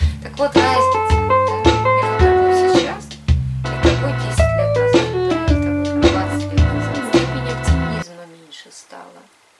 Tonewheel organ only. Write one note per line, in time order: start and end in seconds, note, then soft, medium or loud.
2.01 2.70 A3 medium
2.01 2.71 C4 medium
2.01 2.71 E4 medium
2.01 2.71 F#4 medium
2.01 2.71 B4 medium
3.64 4.34 A3 medium
3.64 4.34 C4 medium
3.64 4.34 E4 medium
3.64 4.34 F#4 medium
3.64 4.34 B4 medium
6.01 6.35 A3 medium
6.01 6.35 C4 medium
6.01 6.35 E4 medium
6.01 6.35 F#4 medium
6.01 6.35 B4 medium
6.57 8.02 A3 medium
6.57 8.02 C4 medium
6.57 8.02 E4 medium
6.57 8.02 F#4 medium
6.57 8.02 B4 medium